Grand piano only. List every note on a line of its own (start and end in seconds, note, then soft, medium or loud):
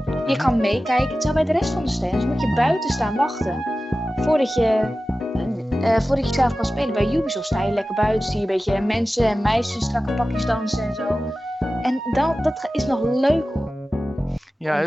0.07 0.30 A#3 medium
0.07 0.30 D#4 medium
0.07 0.30 F#4 medium
0.07 0.30 G#4 medium
0.07 0.30 A#4 medium
0.59 0.82 A#3 medium
0.59 0.82 D#4 medium
0.59 0.82 F#4 medium
0.59 0.82 G#4 medium
0.59 0.82 C#5 medium
1.10 1.33 A#3 medium
1.10 1.33 D#4 medium
1.10 1.33 F#4 medium
1.10 1.33 G#4 medium
1.10 1.33 C#5 medium
1.61 1.84 A#3 loud
1.61 1.84 D#4 medium
1.61 1.84 F#4 medium
1.61 1.84 G#4 medium
1.61 1.84 C#5 loud
2.13 2.35 B3 loud
2.13 2.35 D#4 loud
2.13 2.36 F#4 loud
2.13 2.36 G#4 loud
2.13 2.36 D#5 loud
2.64 2.87 B3 medium
2.64 2.87 D#4 medium
2.64 2.87 F#4 medium
2.64 2.87 G#4 medium
2.64 2.87 D#5 medium
3.15 3.38 B3 medium
3.15 3.38 D#4 medium
3.15 3.38 F#4 medium
3.15 3.38 G#4 medium
3.15 3.38 D#5 medium
3.66 3.89 B3 medium
3.66 3.89 D#4 medium
3.66 3.89 F#4 medium
3.66 3.89 G#4 medium
3.66 3.89 D#5 medium
4.17 4.40 B3 medium
4.17 4.40 D#4 medium
4.17 4.40 F#4 medium
4.17 4.40 G#4 medium
4.17 4.41 D#5 loud
4.69 4.92 B3 medium
4.69 4.92 D#4 medium
4.69 4.92 F#4 medium
4.69 4.92 G#4 medium
4.69 4.92 D#5 medium
5.20 5.43 B3 medium
5.20 5.43 D#4 medium
5.20 5.43 F#4 medium
5.20 5.43 G#4 medium
5.20 5.43 D#5 loud
5.71 5.94 B3 medium
5.71 5.94 D#4 medium
5.71 5.94 F#4 medium
5.71 5.95 G#4 medium
5.71 5.95 D#5 loud
6.23 6.51 A#3 medium
6.23 6.51 F#4 medium
6.23 6.51 G#4 medium
6.23 6.51 F5 medium
6.88 7.16 A#3 medium
6.88 7.16 F#4 medium
6.88 7.16 G#4 medium
6.88 7.16 F5 medium
7.51 7.74 A#3 medium
7.51 7.74 F#4 medium
7.51 7.74 G#4 medium
7.51 7.74 F5 medium
8.02 8.30 A#3 medium
8.02 8.31 F#4 medium
8.02 8.31 G#4 medium
8.02 8.31 F5 medium
8.68 8.90 A#3 medium
8.68 8.90 F#4 medium
8.68 8.90 G#4 medium
8.68 8.90 F5 loud
9.19 9.47 A#3 medium
9.19 9.47 F#4 medium
9.19 9.47 G#4 medium
9.19 9.47 F5 medium
9.57 9.70 F#5 medium
9.57 9.70 D#6 medium
9.71 9.82 F5 medium
9.71 9.81 C#6 medium
9.82 9.96 C#5 medium
9.82 9.95 G#5 medium
9.82 9.96 A#5 medium
9.96 10.21 G#5 medium
10.07 10.80 B3 loud
10.07 10.80 D#4 medium
10.07 10.80 A#4 medium
10.07 10.80 C#5 loud
10.07 10.31 F#5 medium
10.98 11.26 B3 medium
10.98 11.26 D#4 medium
10.98 11.26 A#4 medium
10.98 11.27 C#5 medium
11.61 11.84 B3 medium
11.61 11.84 D#4 medium
11.61 11.84 A#4 medium
11.61 11.84 C#5 medium
12.12 12.38 B3 medium
12.12 12.38 D#4 medium
12.12 12.38 A#4 medium
12.12 12.38 C#5 medium
12.78 13.00 B3 medium
12.78 13.00 F#4 medium
12.78 13.00 G#4 medium
12.78 13.00 C#5 medium
13.29 13.57 B3 medium
13.29 13.57 F#4 medium
13.29 13.57 G#4 medium
13.29 13.57 C#5 medium
13.92 14.15 B3 medium
13.92 14.15 F#4 medium
13.92 14.15 G#4 medium
13.92 14.15 C#5 medium